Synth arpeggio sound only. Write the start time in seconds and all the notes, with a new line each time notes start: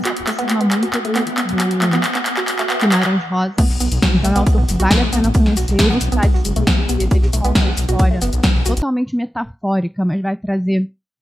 0.05 F#4
0.27 A3
0.39 B3
0.61 B3
0.83 F#4
1.05 A3
1.16 B3
1.38 B3
1.60 F#4
1.82 A3
1.93 B3
2.15 B3
2.37 F#4
2.59 A3
2.70 B3
2.92 B3
3.58 B3
3.80 B3
4.02 F#4
4.24 A3
4.36 B3
4.58 B3
4.80 F#4
5.02 A3
5.13 B3
5.35 B3
5.57 F#4
5.79 A3
5.90 B3
6.12 B3
6.34 F#4
6.56 A3
6.67 B3
6.89 B3
7.11 F#4
7.33 A3
7.44 B3
7.67 B3
7.89 F#4
8.11 A3
8.22 B3
8.44 B3
8.66 F#4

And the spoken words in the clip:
Se aproxima muito do, do Guimarães Rosa. Então é um autor que vale a pena conhecer. No Cidades Invisíveis ele conta a história totalmente metafórica, mas vai trazer